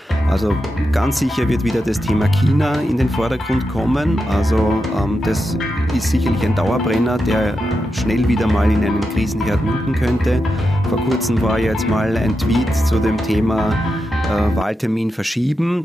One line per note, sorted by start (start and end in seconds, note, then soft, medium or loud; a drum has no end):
0.09 0.30 D2 medium
0.09 0.30 F3 medium
0.09 0.30 C4 medium
0.09 0.31 E4 medium
0.09 cajon bass loud
0.36 muted clean electric guitar stroke soft
0.36 cajon bass medium
0.50 0.60 C2 medium
0.50 0.62 F3 soft
0.50 0.63 C4 soft
0.50 0.64 E4 medium
0.63 muted clean electric guitar stroke soft
0.63 muted slap bass stroke soft
0.63 cajon slap loud
0.76 0.97 D2 medium
0.76 muted clean electric guitar stroke soft
0.91 cajon slap soft
1.02 1.14 F3 medium
1.02 1.14 C4 medium
1.02 1.15 E4 medium
1.15 muted clean electric guitar stroke soft
1.15 cajon bass medium
1.29 1.41 F3 medium
1.29 1.41 C4 medium
1.29 1.42 E4 medium
1.42 1.62 C2 medium
1.42 muted clean electric guitar stroke soft
1.42 cajon slap soft
1.55 muted clean electric guitar stroke soft
1.68 muted clean electric guitar stroke soft
1.68 cajon slap medium
1.82 muted clean electric guitar stroke soft
1.95 2.05 A1 medium
1.95 cajon slap soft
2.08 2.18 F#1 medium
2.08 2.28 F3 medium
2.08 2.19 C4 medium
2.08 2.20 E4 medium
2.20 2.41 G1 medium
2.20 2.40 B3 medium
2.20 2.40 F4 medium
2.20 2.41 A4 medium
2.20 cajon bass loud
2.47 2.58 G1 medium
2.47 muted clean electric guitar stroke soft
2.47 cajon bass medium
2.61 2.73 B3 medium
2.61 2.73 F4 medium
2.61 2.74 A4 medium
2.74 muted clean electric guitar stroke soft
2.74 cajon slap loud
2.88 muted slap bass stroke soft
2.88 muted clean electric guitar stroke soft
3.00 3.10 B1 medium
3.00 cajon bass loud
3.14 3.25 B3 medium
3.14 3.26 F4 medium
3.14 3.27 A4 medium
3.27 muted clean electric guitar stroke soft
3.27 cajon slap soft
3.40 3.53 B3 medium
3.40 3.53 F4 medium
3.40 3.54 A4 medium
3.40 muted slap bass stroke soft
3.53 3.63 B1 medium
3.53 muted clean electric guitar stroke soft
3.53 cajon bass medium
3.67 muted clean electric guitar stroke soft
3.78 3.89 A1 medium
3.78 muted clean electric guitar stroke soft
3.78 cajon slap soft
3.91 muted clean electric guitar stroke soft
3.91 cajon slap medium
4.04 4.15 C#2 medium
4.04 cajon slap soft
4.18 4.31 B3 medium
4.18 4.31 F4 medium
4.18 4.37 A4 medium
4.18 cajon slap medium
4.30 4.51 D2 loud
4.30 4.45 D3 medium
4.30 4.50 F3 medium
4.30 4.50 C4 medium
4.30 4.51 E4 medium
4.30 cajon bass loud
4.30 muted conga medium
4.56 4.70 F3 medium
4.56 4.70 C4 medium
4.56 4.70 E4 loud
4.56 muted clean electric guitar stroke soft
4.56 cajon bass medium
4.56 muted conga medium
4.70 4.82 F3 medium
4.70 4.76 C4 soft
4.70 4.82 C4 medium
4.70 4.83 E4 medium
4.70 4.76 E4 soft
4.70 muted slap bass stroke soft
4.83 4.96 C4 medium
4.83 4.97 E4 medium
4.83 muted clean electric guitar stroke soft
4.83 muted slap bass stroke soft
4.83 cajon slap medium
4.83 high conga medium
4.96 5.07 C2 medium
4.96 5.09 D3 medium
4.96 muted clean electric guitar stroke medium
5.09 5.23 C4 medium
5.09 5.23 E4 medium
5.23 5.33 A1 medium
5.23 5.34 F3 medium
5.23 5.35 C4 medium
5.23 5.35 E4 medium
5.35 5.56 A1 loud
5.35 5.49 D3 medium
5.35 muted clean electric guitar stroke soft
5.35 cajon bass medium
5.35 muted conga medium
5.35 low conga medium
5.49 5.61 F3 medium
5.49 5.61 C4 medium
5.49 5.61 E4 medium
5.49 muted clean electric guitar stroke soft
5.60 5.80 F3 medium
5.60 5.74 C4 medium
5.60 5.68 C4 soft
5.60 5.74 E4 loud
5.60 5.68 E4 soft
5.60 muted conga soft
5.75 5.86 D2 medium
5.75 muted clean electric guitar stroke soft
5.87 6.02 D3 medium
5.87 muted clean electric guitar stroke soft
5.87 cajon slap loud
5.87 high conga medium
6.01 6.12 D2 medium
6.01 muted clean electric guitar stroke soft
6.14 6.27 F3 medium
6.14 6.28 C4 medium
6.14 6.28 E4 medium
6.26 6.41 F#1 medium
6.26 6.47 F3 medium
6.26 6.38 C4 medium
6.26 6.34 C4 soft
6.26 6.39 E4 medium
6.26 6.34 E4 soft
6.26 high conga medium
6.39 6.60 G1 medium
6.39 6.54 G2 medium
6.39 6.54 D3 medium
6.39 6.59 B3 medium
6.39 6.59 F4 medium
6.39 6.60 A4 medium
6.39 cajon bass loud
6.39 muted conga medium
6.65 6.80 A3 medium
6.65 6.80 B3 medium
6.65 6.80 F4 loud
6.65 muted clean electric guitar stroke soft
6.65 cajon bass medium
6.65 muted conga medium
6.80 6.86 B3 soft
6.80 6.90 B3 medium
6.80 6.90 F4 medium
6.80 6.86 F4 soft
6.80 6.92 A4 medium
6.80 muted slap bass stroke soft
6.91 7.06 B3 medium
6.91 7.06 F4 medium
6.91 muted clean electric guitar stroke soft
6.91 cajon slap medium
6.91 high conga medium
7.05 7.19 G2 medium
7.05 7.19 D3 medium
7.05 muted clean electric guitar stroke soft
7.05 muted slap bass stroke soft
7.19 7.29 B1 medium
7.19 7.32 B3 medium
7.19 7.33 F4 medium
7.19 cajon bass medium
7.31 7.43 B3 medium
7.31 7.44 F4 medium
7.31 7.45 A4 medium
7.45 7.59 G2 medium
7.45 7.59 D3 medium
7.45 muted clean electric guitar stroke soft
7.45 cajon slap soft
7.45 muted conga medium
7.45 low conga medium
7.58 7.71 A3 medium
7.58 7.69 B3 medium
7.58 7.71 B3 medium
7.58 7.69 F4 medium
7.58 7.71 F4 medium
7.58 7.70 A4 medium
7.58 muted slap bass stroke soft
7.70 7.81 A1 medium
7.70 7.77 B3 soft
7.70 7.78 F4 soft
7.70 muted clean electric guitar stroke soft
7.70 cajon bass medium
7.70 low conga medium
7.84 muted clean electric guitar stroke medium
7.97 8.07 B1 loud
7.97 muted clean electric guitar stroke soft
7.97 cajon slap medium
7.97 high conga medium
8.11 8.23 A3 medium
8.11 8.23 B3 medium
8.11 8.23 F4 medium
8.11 muted clean electric guitar stroke soft
8.23 8.34 C#2 medium
8.23 cajon bass medium
8.37 8.49 G2 medium
8.37 8.48 D3 medium
8.37 8.49 B3 medium
8.37 8.50 F4 medium
8.37 8.55 A4 medium
8.37 high conga medium
8.48 8.69 D2 loud
8.48 8.63 D3 medium
8.48 8.68 F3 medium
8.48 8.69 C4 medium
8.48 8.69 E4 medium
8.48 cajon bass loud
8.48 muted conga medium
8.75 8.88 F3 medium
8.75 8.89 C4 medium
8.75 8.89 E4 loud
8.75 muted clean electric guitar stroke soft
8.75 cajon bass medium
8.75 muted conga medium
8.88 9.00 F3 medium
8.88 9.01 C4 medium
8.88 8.95 C4 soft
8.88 9.01 E4 medium
8.88 8.95 E4 soft
8.88 muted slap bass stroke soft
9.01 9.15 C4 medium
9.01 9.15 E4 medium
9.01 muted clean electric guitar stroke soft
9.01 muted slap bass stroke soft
9.01 cajon slap loud
9.01 high conga medium
9.15 9.25 C2 medium
9.15 9.27 D3 medium
9.15 muted clean electric guitar stroke soft
9.28 9.41 C4 medium
9.28 9.41 E4 medium
9.41 9.51 A1 medium
9.41 9.53 F3 medium
9.41 9.53 C4 medium
9.41 9.54 E4 medium
9.53 9.73 A1 medium
9.53 9.67 D3 medium
9.53 muted clean electric guitar stroke soft
9.53 cajon bass medium
9.53 muted conga medium
9.53 low conga medium
9.66 9.79 F3 medium
9.66 9.78 F3 medium
9.66 9.79 C4 medium
9.66 9.78 C4 medium
9.66 9.79 E4 medium
9.79 9.86 C4 soft
9.79 9.86 E4 soft
9.79 muted clean electric guitar stroke soft
9.79 muted conga soft
9.93 10.03 D2 medium
9.93 muted clean electric guitar stroke soft
10.06 10.19 D3 medium
10.06 muted clean electric guitar stroke soft
10.06 cajon slap medium
10.06 high conga medium
10.20 10.29 D2 medium
10.20 muted clean electric guitar stroke soft
10.32 10.45 F3 medium
10.32 10.45 C4 medium
10.32 10.45 E4 medium
10.45 10.58 F#1 medium
10.45 10.65 F3 medium
10.45 10.51 C4 soft
10.45 10.57 C4 medium
10.45 10.57 E4 medium
10.45 10.51 E4 soft
10.45 high conga medium
10.57 10.78 G1 loud
10.57 10.72 G2 medium
10.57 10.72 D3 medium
10.57 10.77 B3 medium
10.57 10.77 F4 medium
10.57 10.78 A4 medium
10.57 cajon bass loud
10.57 muted conga medium
10.84 10.98 A3 medium
10.84 10.98 B3 medium
10.84 10.98 F4 loud
10.84 muted clean electric guitar stroke soft
10.84 cajon bass medium
10.84 muted conga medium
10.98 11.04 B3 soft
10.98 11.08 B3 soft
10.98 11.09 F4 medium
10.98 11.04 F4 soft
10.98 11.10 A4 medium
10.98 muted slap bass stroke soft
11.10 11.24 B3 medium
11.10 11.24 F4 medium
11.10 muted clean electric guitar stroke soft
11.10 cajon slap loud
11.10 high conga medium
11.24 11.36 G2 medium
11.24 11.36 D3 medium
11.24 muted clean electric guitar stroke medium
11.24 muted slap bass stroke soft
11.36 11.47 B1 medium
11.36 11.50 B3 medium
11.36 11.50 F4 medium
11.36 cajon bass loud
11.50 11.61 B3 medium
11.50 11.62 F4 medium
11.50 11.62 A4 medium
11.62 11.76 G2 medium
11.62 11.76 D3 medium
11.62 muted clean electric guitar stroke soft
11.62 cajon slap soft
11.62 muted conga medium
11.62 low conga medium
11.75 11.89 A3 medium
11.75 11.86 B3 medium
11.75 11.89 B3 medium
11.75 11.88 F4 medium
11.75 11.89 F4 medium
11.75 11.88 A4 medium
11.75 muted slap bass stroke soft
11.88 11.99 A1 medium
11.88 11.95 B3 soft
11.88 11.95 F4 soft
11.88 muted clean electric guitar stroke soft
11.88 cajon bass medium
11.88 muted conga soft
11.88 low conga medium
12.01 muted clean electric guitar stroke medium
12.13 12.25 B1 loud
12.13 12.29 G2 medium
12.13 12.29 D3 medium
12.13 muted clean electric guitar stroke soft
12.13 cajon slap soft
12.13 high conga medium
12.28 muted clean electric guitar stroke soft
12.28 cajon slap medium
12.41 12.51 C#2 medium
12.41 12.54 A3 medium
12.41 12.55 B3 medium
12.41 12.55 F4 medium
12.41 cajon slap medium
12.55 12.60 B3 soft
12.55 12.67 B3 medium
12.55 12.68 F4 medium
12.55 12.60 F4 soft
12.55 12.73 A4 medium
12.55 cajon slap medium
12.55 high conga medium
12.66 12.86 D2 medium
12.66 12.80 D3 medium
12.66 12.86 F3 medium
12.66 12.86 C4 medium
12.66 12.87 E4 loud
12.66 cajon bass loud
12.66 muted conga medium
12.93 13.06 F3 medium
12.93 13.06 C4 medium
12.93 13.06 E4 loud
12.93 muted clean electric guitar stroke soft
12.93 cajon bass loud
12.93 muted conga medium
13.06 13.17 F3 medium
13.06 13.18 C4 medium
13.06 13.12 C4 soft
13.06 13.18 E4 medium
13.06 13.12 E4 soft
13.06 muted slap bass stroke soft
13.18 13.32 C4 medium
13.18 13.32 E4 medium
13.18 muted clean electric guitar stroke soft
13.18 muted slap bass stroke soft
13.18 cajon slap loud
13.18 high conga medium
13.31 13.43 C2 medium
13.31 13.44 D3 medium
13.31 muted clean electric guitar stroke medium
13.45 13.58 C4 medium
13.45 13.58 E4 medium
13.58 13.68 A1 medium
13.58 13.71 F3 medium
13.58 13.71 C4 medium
13.58 13.72 E4 medium
13.71 13.91 A1 loud
13.71 13.84 D3 medium
13.71 13.80 C4 medium
13.71 cajon bass medium
13.71 muted conga medium
13.71 low conga medium
13.84 13.96 F3 medium
13.84 13.96 C4 medium
13.84 13.97 C4 medium
13.84 13.97 E4 medium
13.84 13.96 E4 medium
13.97 14.03 C4 soft
13.97 14.03 E4 soft
13.97 muted clean electric guitar stroke medium
14.11 14.21 D2 medium
14.11 14.48 C4 loud
14.11 muted clean electric guitar stroke soft
14.22 14.36 D3 medium
14.22 muted clean electric guitar stroke soft
14.22 cajon slap loud
14.22 high conga medium
14.36 14.47 D2 medium
14.36 muted clean electric guitar stroke soft
14.49 14.62 F3 medium
14.49 14.62 C4 medium
14.49 14.62 E4 medium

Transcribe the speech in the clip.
Also ganz sicher wird wieder das Thema China in den Vordergrund kommen. Also ähm, das ist sicherlich ein Dauerbrenner, der schnell wieder mal in einen Krisenherd münden könnte. Vor kurzem war jetzt mal ein Tweet zu dem Thema Wahltermin verschieben.